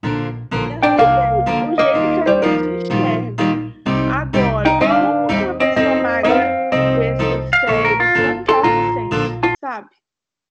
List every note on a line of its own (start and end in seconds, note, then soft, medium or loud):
0.03 0.41 A#1 medium
0.03 0.26 D3 medium
0.03 0.26 F3 medium
0.03 0.27 A#3 medium
0.03 0.27 D4 medium
0.03 0.27 A#4 medium
0.51 0.92 A#1 medium
0.51 0.63 D3 medium
0.51 0.63 F3 medium
0.51 0.63 A#3 medium
0.51 0.64 D4 medium
0.51 0.64 A#4 medium
0.82 0.98 D4 medium
0.82 0.97 G5 medium
0.99 1.39 C2 medium
0.99 1.22 D3 soft
0.99 1.22 F3 medium
0.99 1.75 A#3 medium
0.99 1.22 A#3 medium
0.99 1.22 D4 medium
0.99 1.22 A#4 medium
0.99 1.81 F5 loud
1.46 1.87 D2 medium
1.46 1.58 D3 medium
1.46 1.59 F3 medium
1.46 1.59 A#3 medium
1.46 1.59 D4 medium
1.46 1.59 A#4 medium
1.78 2.23 A#3 medium
1.78 2.23 D#5 medium
1.94 2.70 D#2 medium
1.94 2.17 D#3 medium
1.94 2.17 G3 soft
1.94 2.17 A#3 medium
1.94 2.18 F4 medium
1.94 2.17 G4 medium
2.26 2.41 G3 medium
2.26 2.42 C5 medium
2.42 2.54 D#3 medium
2.42 3.18 F3 medium
2.42 2.54 G3 medium
2.42 2.54 A#3 medium
2.42 2.54 F4 medium
2.42 2.55 G4 medium
2.42 3.18 A#4 medium
2.90 3.66 A#1 medium
2.90 3.13 D#3 medium
2.90 3.13 G3 medium
2.90 3.13 A#3 medium
2.90 3.13 F4 medium
2.90 3.13 G4 medium
3.38 3.50 D#3 medium
3.38 3.50 G3 medium
3.38 3.50 A#3 medium
3.38 3.50 F4 medium
3.38 3.50 G4 medium
3.85 4.24 C2 medium
3.85 4.08 C3 medium
3.85 4.08 G3 soft
3.85 4.08 C4 medium
3.85 4.08 D#4 medium
3.85 4.09 G4 medium
3.85 4.09 D5 medium
4.33 4.74 C2 medium
4.33 4.45 C3 medium
4.33 4.45 G3 medium
4.33 4.45 C4 medium
4.33 4.46 D#4 medium
4.33 4.46 G4 medium
4.33 4.46 D5 medium
4.65 4.80 D#4 medium
4.65 4.81 G5 loud
4.81 5.21 D2 medium
4.81 5.04 C3 soft
4.81 5.04 G3 medium
4.81 5.04 C4 medium
4.81 5.37 D4 medium
4.81 5.04 D#4 medium
4.81 5.04 G4 medium
4.81 5.04 D5 medium
4.81 5.43 F5 loud
5.29 5.70 D#2 medium
5.29 5.41 C3 medium
5.29 5.41 G3 medium
5.29 5.41 C4 medium
5.29 5.41 D#4 medium
5.29 5.41 G4 medium
5.29 5.41 D5 medium
5.37 5.57 C4 medium
5.43 5.61 D#5 loud
5.60 5.75 C4 medium
5.60 5.75 D#5 medium
5.76 6.53 F2 medium
5.76 5.99 F3 medium
5.76 5.99 C4 medium
5.76 6.21 C4 medium
5.76 5.99 D#4 medium
5.76 5.99 A4 medium
5.76 6.21 D#5 medium
6.23 6.36 F3 medium
6.23 6.36 C4 medium
6.23 6.69 C4 medium
6.23 6.37 D#4 medium
6.23 6.37 A4 medium
6.23 6.73 F5 medium
6.72 7.49 C2 medium
6.72 6.95 F3 medium
6.72 7.48 C4 medium
6.72 6.95 C4 medium
6.72 6.96 D#4 medium
6.72 6.95 A4 medium
6.72 7.48 D#5 medium
7.19 7.32 F3 medium
7.19 7.32 C4 medium
7.19 7.32 D#4 medium
7.19 7.32 A4 medium
7.53 7.68 F5 medium
7.67 8.06 A#1 medium
7.67 7.90 D3 medium
7.67 7.90 F3 medium
7.67 7.90 A#3 medium
7.67 7.90 D4 medium
7.67 7.90 A4 medium
7.67 7.84 C#5 medium
7.85 8.00 A#4 medium
8.00 8.31 F4 medium
8.15 8.56 G1 medium
8.15 8.27 D3 medium
8.15 8.27 F3 medium
8.15 8.27 A#3 medium
8.15 8.28 D4 medium
8.15 8.28 A4 medium
8.48 8.63 A4 medium
8.48 8.63 C6 medium
8.63 9.04 A1 medium
8.63 8.86 D3 medium
8.63 8.86 F3 soft
8.63 8.87 A#3 medium
8.63 8.87 D4 medium
8.63 9.40 F4 medium
8.63 8.87 A4 medium
8.63 9.42 A#5 medium
9.11 9.52 A#1 medium
9.11 9.23 D3 medium
9.11 9.23 F3 medium
9.11 9.23 A#3 medium
9.11 9.24 D4 medium
9.11 9.24 A4 medium
9.43 9.55 F4 medium
9.43 9.55 A5 medium